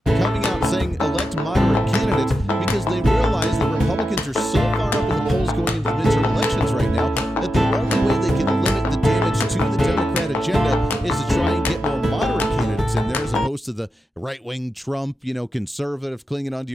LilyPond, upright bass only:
\new Staff \with { instrumentName = "Upright bass" } { \clef bass \time 4/4 \tempo 4 = 160 a,,8. a,8 a,4 e,8. a,,4 | a,,8. a,8 a,4 g,8. a,,4 | a,,8. a,8 a,4 e,8. a,,4 | a,,8. a,8 a,4 a,,8. a,,4 |
a,,8. a,8 a,4 e,8. a,,4 | a,,8. a,8 a,4 g,8. a,,4 | a,,8. a,8 a,4 e,8. a,,4 | a,,8. a,8 a,8. a,,16 e,8. a,,4 |
a,,8 a,,8. a,,8. a,,8. e,8 a,,8. | }